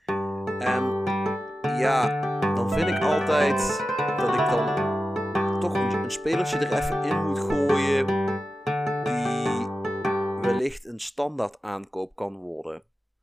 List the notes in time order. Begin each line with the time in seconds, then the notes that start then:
0.08 G2
0.47 A4
0.66 G2 G4
1.07 G3
1.26 A4
1.64 D3
1.84 A4
2.03 D3
2.23 G4
2.42 G2
2.72 E5
2.82 F#5
2.92 G5
3.01 G2 F#5
3.11 E5
3.21 D5
3.31 C5
3.40 G3 D5
3.50 C5
3.59 B4
3.69 A4
3.80 B4
3.89 C5
3.98 D3 B4
4.08 A4
4.18 G4
4.28 F#4
4.38 D3 E4
4.48 D4
4.58 E4
4.67 D4
4.77 G2
5.16 A4
5.35 G2 G4
5.75 G3
5.94 A4
6.33 D3
6.52 A4
6.72 D3
6.92 G4
7.11 G2
7.50 A4
7.69 G2 G4
8.08 G3
8.28 A4
8.67 D3
8.87 A4
9.06 D3
9.25 G4
9.46 G2
9.85 A4
10.05 G2 G4
10.44 G3